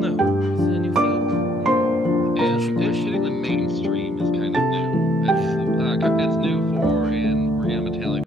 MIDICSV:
0, 0, Header, 1, 2, 480
1, 0, Start_track
1, 0, Tempo, 723764
1, 143, Time_signature, 3, 2, 24, 8
1, 3504, Tempo, 785340
1, 5309, End_track
2, 0, Start_track
2, 0, Title_t, "Felt piano"
2, 0, Program_c, 0, 0
2, 0, Control_c, 0, 64, 127
2, 0, Note_on_c, 0, 50, 43
2, 0, Note_on_c, 0, 53, 38
2, 0, Note_on_c, 0, 57, 38
2, 0, Note_on_c, 0, 62, 42
2, 0, Note_on_c, 0, 65, 51
2, 0, Note_on_c, 0, 69, 58
2, 0, Note_on_c, 0, 77, 69
2, 0, Note_on_c, 0, 81, 66
2, 116, Note_off_c, 0, 53, 0
2, 118, Note_off_c, 0, 50, 0
2, 118, Note_off_c, 0, 62, 0
2, 125, Note_on_c, 0, 79, 64
2, 131, Note_on_c, 0, 67, 55
2, 135, Note_on_c, 0, 43, 47
2, 156, Control_c, 0, 64, 0
2, 158, Note_off_c, 0, 57, 0
2, 158, Note_off_c, 0, 69, 0
2, 159, Note_off_c, 0, 77, 0
2, 161, Note_off_c, 0, 65, 0
2, 163, Note_off_c, 0, 81, 0
2, 258, Control_c, 0, 64, 127
2, 384, Note_on_c, 0, 53, 38
2, 390, Note_on_c, 0, 62, 39
2, 607, Note_off_c, 0, 67, 0
2, 611, Note_off_c, 0, 53, 0
2, 615, Note_off_c, 0, 62, 0
2, 631, Note_off_c, 0, 79, 0
2, 635, Note_on_c, 0, 86, 89
2, 641, Note_on_c, 0, 74, 63
2, 644, Note_on_c, 0, 58, 38
2, 648, Note_on_c, 0, 62, 45
2, 857, Note_off_c, 0, 58, 0
2, 859, Note_off_c, 0, 62, 0
2, 874, Note_on_c, 0, 62, 40
2, 875, Note_on_c, 0, 53, 37
2, 1088, Note_off_c, 0, 62, 0
2, 1089, Note_off_c, 0, 53, 0
2, 1089, Note_off_c, 0, 74, 0
2, 1099, Note_on_c, 0, 84, 76
2, 1109, Note_on_c, 0, 58, 37
2, 1109, Note_on_c, 0, 72, 60
2, 1112, Note_off_c, 0, 86, 0
2, 1112, Note_on_c, 0, 62, 40
2, 1326, Note_off_c, 0, 58, 0
2, 1328, Note_off_c, 0, 62, 0
2, 1360, Note_on_c, 0, 53, 38
2, 1360, Note_on_c, 0, 62, 42
2, 1564, Note_off_c, 0, 43, 0
2, 1566, Note_off_c, 0, 72, 0
2, 1574, Note_off_c, 0, 53, 0
2, 1575, Note_off_c, 0, 62, 0
2, 1585, Note_on_c, 0, 82, 66
2, 1587, Note_off_c, 0, 84, 0
2, 1594, Note_on_c, 0, 70, 48
2, 1598, Note_on_c, 0, 46, 47
2, 1608, Control_c, 0, 64, 0
2, 1716, Control_c, 0, 64, 127
2, 1829, Note_on_c, 0, 53, 35
2, 1831, Note_on_c, 0, 62, 39
2, 2044, Note_off_c, 0, 53, 0
2, 2045, Note_off_c, 0, 62, 0
2, 2079, Note_on_c, 0, 55, 39
2, 2079, Note_on_c, 0, 62, 42
2, 2283, Note_off_c, 0, 55, 0
2, 2283, Note_off_c, 0, 62, 0
2, 2307, Note_on_c, 0, 53, 36
2, 2314, Note_on_c, 0, 62, 43
2, 2514, Note_off_c, 0, 53, 0
2, 2518, Note_off_c, 0, 62, 0
2, 2545, Note_on_c, 0, 55, 37
2, 2550, Note_on_c, 0, 62, 39
2, 2744, Note_off_c, 0, 70, 0
2, 2754, Note_off_c, 0, 55, 0
2, 2757, Note_off_c, 0, 62, 0
2, 2767, Note_off_c, 0, 82, 0
2, 2786, Note_on_c, 0, 53, 35
2, 2787, Note_on_c, 0, 62, 36
2, 2988, Note_off_c, 0, 46, 0
2, 2997, Note_off_c, 0, 53, 0
2, 2998, Note_off_c, 0, 62, 0
2, 3014, Note_on_c, 0, 81, 75
2, 3023, Control_c, 0, 64, 0
2, 3024, Note_on_c, 0, 69, 51
2, 3026, Note_on_c, 0, 48, 44
2, 3119, Control_c, 0, 64, 127
2, 3270, Note_on_c, 0, 52, 31
2, 3272, Note_on_c, 0, 57, 35
2, 3482, Note_off_c, 0, 69, 0
2, 3486, Note_off_c, 0, 52, 0
2, 3488, Note_off_c, 0, 57, 0
2, 3503, Note_on_c, 0, 79, 70
2, 3504, Note_off_c, 0, 81, 0
2, 3508, Note_on_c, 0, 67, 57
2, 3512, Note_on_c, 0, 55, 35
2, 3514, Note_on_c, 0, 57, 39
2, 3717, Note_off_c, 0, 55, 0
2, 3718, Note_off_c, 0, 57, 0
2, 3739, Note_on_c, 0, 52, 31
2, 3742, Note_on_c, 0, 57, 36
2, 3947, Note_off_c, 0, 67, 0
2, 3948, Note_off_c, 0, 52, 0
2, 3950, Note_off_c, 0, 57, 0
2, 3957, Note_on_c, 0, 76, 60
2, 3962, Note_on_c, 0, 64, 47
2, 3968, Note_on_c, 0, 55, 31
2, 3969, Note_off_c, 0, 79, 0
2, 3970, Note_on_c, 0, 57, 34
2, 4184, Note_off_c, 0, 55, 0
2, 4185, Note_off_c, 0, 57, 0
2, 4205, Note_on_c, 0, 52, 30
2, 4210, Note_on_c, 0, 57, 35
2, 4378, Note_off_c, 0, 64, 0
2, 4399, Note_off_c, 0, 76, 0
2, 4409, Note_on_c, 0, 76, 39
2, 4427, Note_off_c, 0, 52, 0
2, 4430, Note_off_c, 0, 57, 0
2, 4435, Note_off_c, 0, 48, 0
2, 4444, Note_on_c, 0, 74, 49
2, 4446, Note_on_c, 0, 62, 41
2, 4451, Note_on_c, 0, 38, 41
2, 4455, Note_off_c, 0, 76, 0
2, 4465, Control_c, 0, 64, 0
2, 4563, Control_c, 0, 64, 127
2, 4699, Note_on_c, 0, 50, 27
2, 4700, Note_on_c, 0, 57, 30
2, 4917, Note_off_c, 0, 50, 0
2, 4918, Note_off_c, 0, 57, 0
2, 4942, Note_on_c, 0, 53, 31
2, 4944, Note_on_c, 0, 57, 32
2, 5159, Note_off_c, 0, 53, 0
2, 5160, Note_off_c, 0, 57, 0
2, 5186, Note_on_c, 0, 50, 29
2, 5191, Note_on_c, 0, 57, 31
2, 5309, Note_off_c, 0, 38, 0
2, 5309, Note_off_c, 0, 50, 0
2, 5309, Note_off_c, 0, 57, 0
2, 5309, Note_off_c, 0, 62, 0
2, 5309, Note_off_c, 0, 74, 0
2, 5309, End_track
0, 0, End_of_file